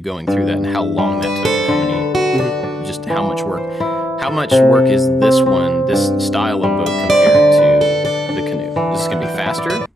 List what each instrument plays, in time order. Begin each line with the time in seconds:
0.27 kora G2
0.74 kora E5
0.98 kora G3
1.22 steel-string acoustic guitar B4
1.45 steel-string acoustic guitar A4, kora C5
1.68 kora D3
1.92 kora B4
2.15 steel-string acoustic guitar F#4
2.39 kora D4
2.63 kora D4
3.10 kora E3
3.57 kora C5
3.80 kora E4
4.28 kora A4
4.51 kora C3
4.75 kora A4
5.22 kora C4
5.46 kora C4
5.93 kora G2
6.41 kora E5
6.63 kora G3
6.86 steel-string acoustic guitar E5
7.10 kora C5, steel-string acoustic guitar D5
7.35 kora D3
7.58 kora B4
7.81 steel-string acoustic guitar A4
8.05 kora D4, steel-string acoustic guitar A4
8.29 kora D4
8.76 kora E3
8.99 kora E5
9.11 kora F#5
9.22 kora G5
9.34 kora F#5
9.46 kora E4 E5
9.58 kora D5
9.69 steel-string acoustic guitar B4, kora E5
9.81 kora D5